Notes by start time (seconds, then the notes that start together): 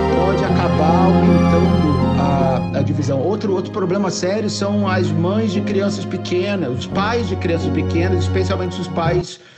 Already playing: D#2 D#3 G3 C4 G4 A#4 C5 F5
0.00 C4
0.09 C4 A#4 G5
0.24 G3
0.48 F1 F2 F3 F4 G#4 G#5
0.74 G#3
0.88 C4 F4
0.99 C4
1.24 G#3 C4 F4 D6
1.50 G#4
1.63 C4 F4 C6
1.76 C5
2.00 G#3 C4 F4 A#5
2.26 C4
2.39 C4 F4 G#5
2.51 G#3
2.57 G#2
2.62 G#3
2.66 C4
2.71 D#4
2.75 G#1 G#2 G#4 C5 D#5
3.46 G#3 C4 D#4
4.67 G#2
4.72 G#3
4.76 C4
4.80 F4
4.85 G#2 F4
5.55 G#3 C4 F4
6.73 F#2
6.78 A#3
6.83 C#4
6.87 F#1 F#4
6.91 F#2 C#4 A#4 F#5
7.60 A#3 C#4 F#4
8.88 D#3
8.92 A#3
8.97 D#4
9.02 D#2 D#4 F4
9.06 D#2 F5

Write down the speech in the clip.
pode acabar aumentando a, a divisão. Outro, outro problema sério são as mães de crianças pequenas, os pais de crianças pequenas, especialmente os pais